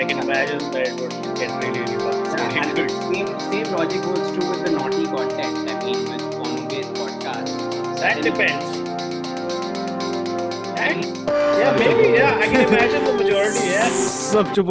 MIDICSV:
0, 0, Header, 1, 6, 480
1, 0, Start_track
1, 0, Key_signature, -2, "minor"
1, 0, Tempo, 508475
1, 1044, Time_signature, 4, 2, 24, 8
1, 13738, End_track
2, 0, Start_track
2, 0, Title_t, "Digital synth lead"
2, 0, Program_c, 0, 84
2, 10644, Note_on_c, 0, 86, 116
2, 11091, Note_off_c, 0, 86, 0
2, 11125, Note_on_c, 0, 82, 103
2, 11486, Note_on_c, 0, 81, 100
2, 11500, Note_off_c, 0, 82, 0
2, 12320, Note_off_c, 0, 81, 0
2, 12326, Note_on_c, 0, 79, 88
2, 12771, Note_off_c, 0, 79, 0
2, 13738, End_track
3, 0, Start_track
3, 0, Title_t, "Soft synth lead"
3, 0, Program_c, 1, 80
3, 10643, Note_on_c, 1, 74, 124
3, 11090, Note_off_c, 1, 74, 0
3, 11126, Note_on_c, 1, 70, 102
3, 11486, Note_on_c, 1, 69, 105
3, 11501, Note_off_c, 1, 70, 0
3, 12321, Note_off_c, 1, 69, 0
3, 12326, Note_on_c, 1, 67, 85
3, 12772, Note_off_c, 1, 67, 0
3, 13738, End_track
4, 0, Start_track
4, 0, Title_t, "Analog synth pad"
4, 0, Program_c, 2, 89
4, 0, Note_on_c, 2, 48, 79
4, 0, Note_on_c, 2, 53, 72
4, 0, Note_on_c, 2, 58, 73
4, 0, Note_on_c, 2, 62, 73
4, 0, Note_on_c, 2, 65, 88
4, 1025, Note_off_c, 2, 53, 0
4, 1025, Note_off_c, 2, 58, 0
4, 1025, Note_off_c, 2, 62, 0
4, 1025, Note_off_c, 2, 65, 0
4, 1045, Note_on_c, 2, 55, 71
4, 1045, Note_on_c, 2, 57, 74
4, 1046, Note_on_c, 2, 65, 73
4, 1046, Note_on_c, 2, 67, 87
4, 2945, Note_off_c, 2, 57, 0
4, 2946, Note_off_c, 2, 65, 0
4, 2946, Note_off_c, 2, 67, 0
4, 2963, Note_on_c, 2, 51, 73
4, 2964, Note_on_c, 2, 63, 74
4, 2964, Note_on_c, 2, 67, 87
4, 4847, Note_off_c, 2, 48, 0
4, 4864, Note_off_c, 2, 51, 0
4, 4884, Note_on_c, 2, 46, 80
4, 4884, Note_on_c, 2, 51, 72
4, 6766, Note_off_c, 2, 63, 0
4, 6766, Note_off_c, 2, 67, 0
4, 6767, Note_off_c, 2, 55, 0
4, 6785, Note_off_c, 2, 51, 0
4, 6802, Note_on_c, 2, 50, 74
4, 6802, Note_on_c, 2, 53, 71
4, 6802, Note_on_c, 2, 60, 72
4, 6802, Note_on_c, 2, 65, 87
4, 8686, Note_off_c, 2, 46, 0
4, 8704, Note_off_c, 2, 50, 0
4, 8704, Note_off_c, 2, 65, 0
4, 8723, Note_on_c, 2, 45, 80
4, 8723, Note_on_c, 2, 55, 73
4, 8723, Note_on_c, 2, 65, 89
4, 10605, Note_off_c, 2, 53, 0
4, 10605, Note_off_c, 2, 60, 0
4, 10624, Note_off_c, 2, 45, 0
4, 10624, Note_off_c, 2, 55, 0
4, 10624, Note_off_c, 2, 65, 0
4, 10643, Note_on_c, 2, 50, 78
4, 10643, Note_on_c, 2, 67, 93
4, 10644, Note_on_c, 2, 46, 81
4, 10644, Note_on_c, 2, 55, 77
4, 10644, Note_on_c, 2, 62, 77
4, 12545, Note_off_c, 2, 62, 0
4, 12563, Note_on_c, 2, 60, 77
4, 13738, Note_off_c, 2, 46, 0
4, 13738, Note_off_c, 2, 50, 0
4, 13738, Note_off_c, 2, 55, 0
4, 13738, Note_off_c, 2, 60, 0
4, 13738, Note_off_c, 2, 67, 0
4, 13738, End_track
5, 0, Start_track
5, 0, Title_t, "Analog synth bass"
5, 0, Program_c, 3, 38
5, 10643, Note_on_c, 3, 31, 100
5, 10730, Note_off_c, 3, 31, 0
5, 10884, Note_on_c, 3, 31, 85
5, 10970, Note_off_c, 3, 31, 0
5, 11124, Note_on_c, 3, 31, 82
5, 11296, Note_off_c, 3, 31, 0
5, 11364, Note_on_c, 3, 31, 108
5, 11536, Note_off_c, 3, 31, 0
5, 11604, Note_on_c, 3, 31, 100
5, 11776, Note_off_c, 3, 31, 0
5, 11844, Note_on_c, 3, 31, 104
5, 12016, Note_off_c, 3, 31, 0
5, 12084, Note_on_c, 3, 43, 82
5, 12256, Note_off_c, 3, 43, 0
5, 12324, Note_on_c, 3, 38, 94
5, 12496, Note_off_c, 3, 38, 0
5, 12564, Note_on_c, 3, 31, 85
5, 12736, Note_off_c, 3, 31, 0
5, 12805, Note_on_c, 3, 31, 83
5, 12977, Note_off_c, 3, 31, 0
5, 13044, Note_on_c, 3, 31, 97
5, 13216, Note_off_c, 3, 31, 0
5, 13284, Note_on_c, 3, 31, 105
5, 13456, Note_off_c, 3, 31, 0
5, 13524, Note_on_c, 3, 31, 85
5, 13610, Note_off_c, 3, 31, 0
5, 13738, End_track
6, 0, Start_track
6, 0, Title_t, "Drums"
6, 84, Note_on_c, 9, 42, 88
6, 84, Note_on_c, 9, 54, 35
6, 178, Note_off_c, 9, 42, 0
6, 178, Note_off_c, 9, 54, 0
6, 205, Note_on_c, 9, 42, 38
6, 205, Note_on_c, 9, 54, 18
6, 299, Note_off_c, 9, 42, 0
6, 299, Note_off_c, 9, 54, 0
6, 324, Note_on_c, 9, 42, 64
6, 324, Note_on_c, 9, 54, 62
6, 418, Note_off_c, 9, 42, 0
6, 418, Note_off_c, 9, 54, 0
6, 444, Note_on_c, 9, 42, 39
6, 444, Note_on_c, 9, 54, 27
6, 538, Note_off_c, 9, 42, 0
6, 538, Note_off_c, 9, 54, 0
6, 563, Note_on_c, 9, 42, 87
6, 563, Note_on_c, 9, 54, 35
6, 658, Note_off_c, 9, 42, 0
6, 658, Note_off_c, 9, 54, 0
6, 684, Note_on_c, 9, 42, 38
6, 684, Note_on_c, 9, 54, 18
6, 779, Note_off_c, 9, 42, 0
6, 779, Note_off_c, 9, 54, 0
6, 804, Note_on_c, 9, 42, 61
6, 804, Note_on_c, 9, 54, 62
6, 898, Note_off_c, 9, 42, 0
6, 898, Note_off_c, 9, 54, 0
6, 924, Note_on_c, 9, 42, 37
6, 924, Note_on_c, 9, 54, 26
6, 1018, Note_off_c, 9, 42, 0
6, 1018, Note_off_c, 9, 54, 0
6, 1044, Note_on_c, 9, 42, 84
6, 1044, Note_on_c, 9, 54, 37
6, 1138, Note_off_c, 9, 42, 0
6, 1138, Note_off_c, 9, 54, 0
6, 1164, Note_on_c, 9, 42, 36
6, 1164, Note_on_c, 9, 54, 17
6, 1258, Note_off_c, 9, 42, 0
6, 1258, Note_off_c, 9, 54, 0
6, 1283, Note_on_c, 9, 42, 34
6, 1283, Note_on_c, 9, 54, 63
6, 1378, Note_off_c, 9, 42, 0
6, 1378, Note_off_c, 9, 54, 0
6, 1404, Note_on_c, 9, 42, 36
6, 1404, Note_on_c, 9, 54, 27
6, 1498, Note_off_c, 9, 42, 0
6, 1498, Note_off_c, 9, 54, 0
6, 1524, Note_on_c, 9, 42, 87
6, 1524, Note_on_c, 9, 54, 37
6, 1618, Note_off_c, 9, 42, 0
6, 1618, Note_off_c, 9, 54, 0
6, 1644, Note_on_c, 9, 42, 36
6, 1644, Note_on_c, 9, 54, 18
6, 1738, Note_off_c, 9, 42, 0
6, 1738, Note_off_c, 9, 54, 0
6, 1763, Note_on_c, 9, 42, 62
6, 1763, Note_on_c, 9, 54, 62
6, 1858, Note_off_c, 9, 42, 0
6, 1858, Note_off_c, 9, 54, 0
6, 1884, Note_on_c, 9, 42, 37
6, 1884, Note_on_c, 9, 54, 27
6, 1978, Note_off_c, 9, 42, 0
6, 1978, Note_off_c, 9, 54, 0
6, 2004, Note_on_c, 9, 42, 84
6, 2004, Note_on_c, 9, 54, 36
6, 2098, Note_off_c, 9, 42, 0
6, 2098, Note_off_c, 9, 54, 0
6, 2124, Note_on_c, 9, 42, 37
6, 2124, Note_on_c, 9, 54, 18
6, 2219, Note_off_c, 9, 42, 0
6, 2219, Note_off_c, 9, 54, 0
6, 2244, Note_on_c, 9, 42, 61
6, 2244, Note_on_c, 9, 54, 62
6, 2339, Note_off_c, 9, 42, 0
6, 2339, Note_off_c, 9, 54, 0
6, 2365, Note_on_c, 9, 42, 36
6, 2365, Note_on_c, 9, 54, 26
6, 2459, Note_off_c, 9, 42, 0
6, 2459, Note_off_c, 9, 54, 0
6, 2485, Note_on_c, 9, 42, 85
6, 2485, Note_on_c, 9, 54, 35
6, 2579, Note_off_c, 9, 42, 0
6, 2579, Note_off_c, 9, 54, 0
6, 2605, Note_on_c, 9, 42, 37
6, 2605, Note_on_c, 9, 54, 17
6, 2699, Note_off_c, 9, 42, 0
6, 2699, Note_off_c, 9, 54, 0
6, 2724, Note_on_c, 9, 42, 61
6, 2724, Note_on_c, 9, 54, 62
6, 2819, Note_off_c, 9, 42, 0
6, 2819, Note_off_c, 9, 54, 0
6, 2844, Note_on_c, 9, 42, 36
6, 2844, Note_on_c, 9, 54, 26
6, 2939, Note_off_c, 9, 42, 0
6, 2939, Note_off_c, 9, 54, 0
6, 2964, Note_on_c, 9, 42, 83
6, 2964, Note_on_c, 9, 54, 38
6, 3059, Note_off_c, 9, 42, 0
6, 3059, Note_off_c, 9, 54, 0
6, 3084, Note_on_c, 9, 42, 35
6, 3084, Note_on_c, 9, 54, 19
6, 3178, Note_off_c, 9, 42, 0
6, 3178, Note_off_c, 9, 54, 0
6, 3204, Note_on_c, 9, 54, 65
6, 3298, Note_off_c, 9, 54, 0
6, 3324, Note_on_c, 9, 42, 35
6, 3324, Note_on_c, 9, 54, 29
6, 3419, Note_off_c, 9, 42, 0
6, 3419, Note_off_c, 9, 54, 0
6, 3444, Note_on_c, 9, 42, 83
6, 3444, Note_on_c, 9, 54, 38
6, 3538, Note_off_c, 9, 42, 0
6, 3538, Note_off_c, 9, 54, 0
6, 3564, Note_on_c, 9, 42, 35
6, 3564, Note_on_c, 9, 54, 19
6, 3658, Note_off_c, 9, 42, 0
6, 3658, Note_off_c, 9, 54, 0
6, 3684, Note_on_c, 9, 42, 60
6, 3684, Note_on_c, 9, 54, 67
6, 3778, Note_off_c, 9, 42, 0
6, 3778, Note_off_c, 9, 54, 0
6, 3805, Note_on_c, 9, 42, 36
6, 3805, Note_on_c, 9, 54, 28
6, 3899, Note_off_c, 9, 42, 0
6, 3899, Note_off_c, 9, 54, 0
6, 3925, Note_on_c, 9, 42, 83
6, 3925, Note_on_c, 9, 54, 36
6, 4019, Note_off_c, 9, 42, 0
6, 4019, Note_off_c, 9, 54, 0
6, 4044, Note_on_c, 9, 42, 36
6, 4044, Note_on_c, 9, 54, 19
6, 4139, Note_off_c, 9, 42, 0
6, 4139, Note_off_c, 9, 54, 0
6, 4164, Note_on_c, 9, 42, 60
6, 4164, Note_on_c, 9, 54, 67
6, 4258, Note_off_c, 9, 42, 0
6, 4258, Note_off_c, 9, 54, 0
6, 4284, Note_on_c, 9, 42, 35
6, 4284, Note_on_c, 9, 54, 28
6, 4378, Note_off_c, 9, 42, 0
6, 4378, Note_off_c, 9, 54, 0
6, 4403, Note_on_c, 9, 42, 82
6, 4403, Note_on_c, 9, 54, 37
6, 4498, Note_off_c, 9, 42, 0
6, 4498, Note_off_c, 9, 54, 0
6, 4523, Note_on_c, 9, 42, 35
6, 4523, Note_on_c, 9, 54, 18
6, 4618, Note_off_c, 9, 42, 0
6, 4618, Note_off_c, 9, 54, 0
6, 4643, Note_on_c, 9, 42, 60
6, 4643, Note_on_c, 9, 54, 65
6, 4738, Note_off_c, 9, 42, 0
6, 4738, Note_off_c, 9, 54, 0
6, 4763, Note_on_c, 9, 42, 35
6, 4763, Note_on_c, 9, 54, 28
6, 4857, Note_off_c, 9, 42, 0
6, 4857, Note_off_c, 9, 54, 0
6, 4883, Note_on_c, 9, 42, 83
6, 4883, Note_on_c, 9, 54, 39
6, 4978, Note_off_c, 9, 42, 0
6, 4978, Note_off_c, 9, 54, 0
6, 5004, Note_on_c, 9, 42, 36
6, 5004, Note_on_c, 9, 54, 19
6, 5098, Note_off_c, 9, 42, 0
6, 5098, Note_off_c, 9, 54, 0
6, 5123, Note_on_c, 9, 54, 66
6, 5218, Note_off_c, 9, 54, 0
6, 5243, Note_on_c, 9, 42, 35
6, 5243, Note_on_c, 9, 54, 28
6, 5338, Note_off_c, 9, 42, 0
6, 5338, Note_off_c, 9, 54, 0
6, 5363, Note_on_c, 9, 42, 83
6, 5363, Note_on_c, 9, 54, 40
6, 5458, Note_off_c, 9, 42, 0
6, 5458, Note_off_c, 9, 54, 0
6, 5484, Note_on_c, 9, 42, 35
6, 5484, Note_on_c, 9, 54, 19
6, 5578, Note_off_c, 9, 42, 0
6, 5578, Note_off_c, 9, 54, 0
6, 5603, Note_on_c, 9, 42, 59
6, 5603, Note_on_c, 9, 54, 68
6, 5698, Note_off_c, 9, 42, 0
6, 5698, Note_off_c, 9, 54, 0
6, 5723, Note_on_c, 9, 42, 36
6, 5723, Note_on_c, 9, 54, 29
6, 5818, Note_off_c, 9, 42, 0
6, 5818, Note_off_c, 9, 54, 0
6, 5843, Note_on_c, 9, 42, 81
6, 5843, Note_on_c, 9, 54, 39
6, 5937, Note_off_c, 9, 42, 0
6, 5937, Note_off_c, 9, 54, 0
6, 5963, Note_on_c, 9, 42, 36
6, 5963, Note_on_c, 9, 54, 20
6, 6058, Note_off_c, 9, 42, 0
6, 6058, Note_off_c, 9, 54, 0
6, 6083, Note_on_c, 9, 42, 60
6, 6083, Note_on_c, 9, 54, 69
6, 6177, Note_off_c, 9, 42, 0
6, 6177, Note_off_c, 9, 54, 0
6, 6203, Note_on_c, 9, 42, 34
6, 6203, Note_on_c, 9, 54, 29
6, 6297, Note_off_c, 9, 42, 0
6, 6297, Note_off_c, 9, 54, 0
6, 6323, Note_on_c, 9, 42, 81
6, 6323, Note_on_c, 9, 54, 39
6, 6417, Note_off_c, 9, 42, 0
6, 6417, Note_off_c, 9, 54, 0
6, 6443, Note_on_c, 9, 42, 36
6, 6443, Note_on_c, 9, 54, 20
6, 6537, Note_off_c, 9, 42, 0
6, 6537, Note_off_c, 9, 54, 0
6, 6563, Note_on_c, 9, 42, 61
6, 6563, Note_on_c, 9, 54, 71
6, 6658, Note_off_c, 9, 42, 0
6, 6658, Note_off_c, 9, 54, 0
6, 6684, Note_on_c, 9, 42, 35
6, 6684, Note_on_c, 9, 54, 29
6, 6778, Note_off_c, 9, 42, 0
6, 6778, Note_off_c, 9, 54, 0
6, 6803, Note_on_c, 9, 42, 87
6, 6803, Note_on_c, 9, 54, 40
6, 6898, Note_off_c, 9, 42, 0
6, 6898, Note_off_c, 9, 54, 0
6, 6924, Note_on_c, 9, 42, 37
6, 6924, Note_on_c, 9, 54, 19
6, 7018, Note_off_c, 9, 42, 0
6, 7018, Note_off_c, 9, 54, 0
6, 7044, Note_on_c, 9, 54, 71
6, 7139, Note_off_c, 9, 54, 0
6, 7165, Note_on_c, 9, 42, 37
6, 7165, Note_on_c, 9, 54, 30
6, 7259, Note_off_c, 9, 42, 0
6, 7259, Note_off_c, 9, 54, 0
6, 7284, Note_on_c, 9, 42, 87
6, 7284, Note_on_c, 9, 54, 40
6, 7379, Note_off_c, 9, 42, 0
6, 7379, Note_off_c, 9, 54, 0
6, 7404, Note_on_c, 9, 42, 37
6, 7404, Note_on_c, 9, 54, 20
6, 7499, Note_off_c, 9, 42, 0
6, 7499, Note_off_c, 9, 54, 0
6, 7524, Note_on_c, 9, 42, 62
6, 7524, Note_on_c, 9, 54, 70
6, 7619, Note_off_c, 9, 42, 0
6, 7619, Note_off_c, 9, 54, 0
6, 7645, Note_on_c, 9, 42, 37
6, 7645, Note_on_c, 9, 54, 30
6, 7740, Note_off_c, 9, 42, 0
6, 7740, Note_off_c, 9, 54, 0
6, 7765, Note_on_c, 9, 42, 84
6, 7765, Note_on_c, 9, 54, 39
6, 7859, Note_off_c, 9, 42, 0
6, 7859, Note_off_c, 9, 54, 0
6, 7885, Note_on_c, 9, 42, 38
6, 7885, Note_on_c, 9, 54, 20
6, 7979, Note_off_c, 9, 42, 0
6, 7979, Note_off_c, 9, 54, 0
6, 8004, Note_on_c, 9, 42, 61
6, 8004, Note_on_c, 9, 54, 71
6, 8098, Note_off_c, 9, 42, 0
6, 8098, Note_off_c, 9, 54, 0
6, 8125, Note_on_c, 9, 42, 37
6, 8125, Note_on_c, 9, 54, 30
6, 8219, Note_off_c, 9, 42, 0
6, 8219, Note_off_c, 9, 54, 0
6, 8244, Note_on_c, 9, 42, 87
6, 8244, Note_on_c, 9, 54, 39
6, 8338, Note_off_c, 9, 42, 0
6, 8338, Note_off_c, 9, 54, 0
6, 8364, Note_on_c, 9, 42, 38
6, 8364, Note_on_c, 9, 54, 20
6, 8458, Note_off_c, 9, 42, 0
6, 8458, Note_off_c, 9, 54, 0
6, 8484, Note_on_c, 9, 42, 63
6, 8484, Note_on_c, 9, 54, 71
6, 8578, Note_off_c, 9, 42, 0
6, 8578, Note_off_c, 9, 54, 0
6, 8604, Note_on_c, 9, 42, 37
6, 8604, Note_on_c, 9, 54, 30
6, 8698, Note_off_c, 9, 42, 0
6, 8698, Note_off_c, 9, 54, 0
6, 8723, Note_on_c, 9, 42, 91
6, 8723, Note_on_c, 9, 54, 39
6, 8818, Note_off_c, 9, 42, 0
6, 8818, Note_off_c, 9, 54, 0
6, 8843, Note_on_c, 9, 42, 38
6, 8843, Note_on_c, 9, 54, 19
6, 8938, Note_off_c, 9, 42, 0
6, 8938, Note_off_c, 9, 54, 0
6, 8964, Note_on_c, 9, 42, 35
6, 8964, Note_on_c, 9, 54, 67
6, 9058, Note_off_c, 9, 42, 0
6, 9058, Note_off_c, 9, 54, 0
6, 9083, Note_on_c, 9, 42, 39
6, 9083, Note_on_c, 9, 54, 29
6, 9177, Note_off_c, 9, 42, 0
6, 9177, Note_off_c, 9, 54, 0
6, 9203, Note_on_c, 9, 42, 91
6, 9203, Note_on_c, 9, 54, 39
6, 9297, Note_off_c, 9, 42, 0
6, 9297, Note_off_c, 9, 54, 0
6, 9323, Note_on_c, 9, 42, 39
6, 9323, Note_on_c, 9, 54, 20
6, 9417, Note_off_c, 9, 42, 0
6, 9417, Note_off_c, 9, 54, 0
6, 9443, Note_on_c, 9, 42, 65
6, 9443, Note_on_c, 9, 54, 70
6, 9538, Note_off_c, 9, 42, 0
6, 9538, Note_off_c, 9, 54, 0
6, 9563, Note_on_c, 9, 42, 38
6, 9563, Note_on_c, 9, 54, 29
6, 9658, Note_off_c, 9, 42, 0
6, 9658, Note_off_c, 9, 54, 0
6, 9683, Note_on_c, 9, 42, 87
6, 9683, Note_on_c, 9, 54, 39
6, 9778, Note_off_c, 9, 42, 0
6, 9778, Note_off_c, 9, 54, 0
6, 9804, Note_on_c, 9, 42, 39
6, 9804, Note_on_c, 9, 54, 20
6, 9898, Note_off_c, 9, 42, 0
6, 9898, Note_off_c, 9, 54, 0
6, 9924, Note_on_c, 9, 42, 64
6, 9924, Note_on_c, 9, 54, 68
6, 10019, Note_off_c, 9, 42, 0
6, 10019, Note_off_c, 9, 54, 0
6, 10044, Note_on_c, 9, 42, 37
6, 10044, Note_on_c, 9, 54, 29
6, 10139, Note_off_c, 9, 42, 0
6, 10139, Note_off_c, 9, 54, 0
6, 10165, Note_on_c, 9, 42, 89
6, 10165, Note_on_c, 9, 54, 40
6, 10259, Note_off_c, 9, 42, 0
6, 10259, Note_off_c, 9, 54, 0
6, 10285, Note_on_c, 9, 42, 38
6, 10285, Note_on_c, 9, 54, 20
6, 10379, Note_off_c, 9, 42, 0
6, 10379, Note_off_c, 9, 54, 0
6, 10404, Note_on_c, 9, 42, 65
6, 10404, Note_on_c, 9, 54, 70
6, 10499, Note_off_c, 9, 42, 0
6, 10499, Note_off_c, 9, 54, 0
6, 10525, Note_on_c, 9, 42, 39
6, 10525, Note_on_c, 9, 54, 30
6, 10619, Note_off_c, 9, 42, 0
6, 10619, Note_off_c, 9, 54, 0
6, 10643, Note_on_c, 9, 36, 120
6, 10644, Note_on_c, 9, 42, 98
6, 10644, Note_on_c, 9, 49, 107
6, 10644, Note_on_c, 9, 54, 40
6, 10738, Note_off_c, 9, 36, 0
6, 10739, Note_off_c, 9, 42, 0
6, 10739, Note_off_c, 9, 49, 0
6, 10739, Note_off_c, 9, 54, 0
6, 10764, Note_on_c, 9, 42, 40
6, 10764, Note_on_c, 9, 54, 20
6, 10859, Note_off_c, 9, 42, 0
6, 10859, Note_off_c, 9, 54, 0
6, 10884, Note_on_c, 9, 54, 72
6, 10978, Note_off_c, 9, 54, 0
6, 11004, Note_on_c, 9, 42, 42
6, 11004, Note_on_c, 9, 54, 30
6, 11099, Note_off_c, 9, 42, 0
6, 11099, Note_off_c, 9, 54, 0
6, 11124, Note_on_c, 9, 38, 121
6, 11124, Note_on_c, 9, 39, 103
6, 11124, Note_on_c, 9, 42, 99
6, 11124, Note_on_c, 9, 54, 40
6, 11218, Note_off_c, 9, 38, 0
6, 11218, Note_off_c, 9, 39, 0
6, 11218, Note_off_c, 9, 42, 0
6, 11218, Note_off_c, 9, 54, 0
6, 11244, Note_on_c, 9, 42, 42
6, 11244, Note_on_c, 9, 54, 20
6, 11338, Note_off_c, 9, 42, 0
6, 11338, Note_off_c, 9, 54, 0
6, 11363, Note_on_c, 9, 36, 62
6, 11364, Note_on_c, 9, 42, 70
6, 11364, Note_on_c, 9, 54, 71
6, 11458, Note_off_c, 9, 36, 0
6, 11459, Note_off_c, 9, 42, 0
6, 11459, Note_off_c, 9, 54, 0
6, 11484, Note_on_c, 9, 42, 43
6, 11484, Note_on_c, 9, 54, 30
6, 11578, Note_off_c, 9, 42, 0
6, 11578, Note_off_c, 9, 54, 0
6, 11604, Note_on_c, 9, 36, 121
6, 11604, Note_on_c, 9, 42, 98
6, 11604, Note_on_c, 9, 54, 38
6, 11698, Note_off_c, 9, 36, 0
6, 11699, Note_off_c, 9, 42, 0
6, 11699, Note_off_c, 9, 54, 0
6, 11724, Note_on_c, 9, 42, 43
6, 11724, Note_on_c, 9, 54, 20
6, 11818, Note_off_c, 9, 42, 0
6, 11818, Note_off_c, 9, 54, 0
6, 11845, Note_on_c, 9, 42, 70
6, 11845, Note_on_c, 9, 54, 72
6, 11939, Note_off_c, 9, 42, 0
6, 11939, Note_off_c, 9, 54, 0
6, 11964, Note_on_c, 9, 42, 42
6, 11964, Note_on_c, 9, 54, 30
6, 12059, Note_off_c, 9, 42, 0
6, 12059, Note_off_c, 9, 54, 0
6, 12085, Note_on_c, 9, 38, 116
6, 12085, Note_on_c, 9, 39, 100
6, 12085, Note_on_c, 9, 42, 96
6, 12085, Note_on_c, 9, 54, 40
6, 12179, Note_off_c, 9, 38, 0
6, 12179, Note_off_c, 9, 39, 0
6, 12179, Note_off_c, 9, 42, 0
6, 12179, Note_off_c, 9, 54, 0
6, 12205, Note_on_c, 9, 42, 42
6, 12205, Note_on_c, 9, 54, 20
6, 12299, Note_off_c, 9, 42, 0
6, 12299, Note_off_c, 9, 54, 0
6, 12325, Note_on_c, 9, 42, 70
6, 12325, Note_on_c, 9, 54, 70
6, 12420, Note_off_c, 9, 42, 0
6, 12420, Note_off_c, 9, 54, 0
6, 12445, Note_on_c, 9, 42, 42
6, 12445, Note_on_c, 9, 54, 30
6, 12540, Note_off_c, 9, 42, 0
6, 12540, Note_off_c, 9, 54, 0
6, 12564, Note_on_c, 9, 36, 121
6, 12564, Note_on_c, 9, 42, 100
6, 12564, Note_on_c, 9, 54, 39
6, 12658, Note_off_c, 9, 36, 0
6, 12659, Note_off_c, 9, 42, 0
6, 12659, Note_off_c, 9, 54, 0
6, 12684, Note_on_c, 9, 42, 42
6, 12684, Note_on_c, 9, 54, 20
6, 12778, Note_off_c, 9, 42, 0
6, 12778, Note_off_c, 9, 54, 0
6, 12804, Note_on_c, 9, 54, 69
6, 12898, Note_off_c, 9, 54, 0
6, 12924, Note_on_c, 9, 42, 41
6, 12924, Note_on_c, 9, 54, 29
6, 13018, Note_off_c, 9, 42, 0
6, 13018, Note_off_c, 9, 54, 0
6, 13044, Note_on_c, 9, 38, 125
6, 13044, Note_on_c, 9, 39, 97
6, 13044, Note_on_c, 9, 42, 99
6, 13044, Note_on_c, 9, 54, 40
6, 13138, Note_off_c, 9, 38, 0
6, 13138, Note_off_c, 9, 39, 0
6, 13138, Note_off_c, 9, 42, 0
6, 13138, Note_off_c, 9, 54, 0
6, 13165, Note_on_c, 9, 42, 43
6, 13165, Note_on_c, 9, 54, 19
6, 13259, Note_off_c, 9, 42, 0
6, 13259, Note_off_c, 9, 54, 0
6, 13284, Note_on_c, 9, 36, 64
6, 13284, Note_on_c, 9, 42, 74
6, 13284, Note_on_c, 9, 54, 69
6, 13378, Note_off_c, 9, 36, 0
6, 13379, Note_off_c, 9, 42, 0
6, 13379, Note_off_c, 9, 54, 0
6, 13405, Note_on_c, 9, 42, 43
6, 13405, Note_on_c, 9, 54, 29
6, 13499, Note_off_c, 9, 42, 0
6, 13499, Note_off_c, 9, 54, 0
6, 13524, Note_on_c, 9, 36, 127
6, 13525, Note_on_c, 9, 42, 95
6, 13525, Note_on_c, 9, 54, 38
6, 13618, Note_off_c, 9, 36, 0
6, 13619, Note_off_c, 9, 42, 0
6, 13619, Note_off_c, 9, 54, 0
6, 13644, Note_on_c, 9, 38, 39
6, 13644, Note_on_c, 9, 42, 44
6, 13644, Note_on_c, 9, 54, 19
6, 13738, Note_off_c, 9, 38, 0
6, 13738, Note_off_c, 9, 42, 0
6, 13738, Note_off_c, 9, 54, 0
6, 13738, End_track
0, 0, End_of_file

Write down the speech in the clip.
I can imagine that it would get really, really fucking Yeah, scary. and too. the same same logic holds true with the naughty content. I mean, with porno-based podcasts. That suddenly- depends. Hmm. And yeah, Sorry, maybe. चुप हो गए। Yeah, I can imagine the majority. Yeah. सब चुप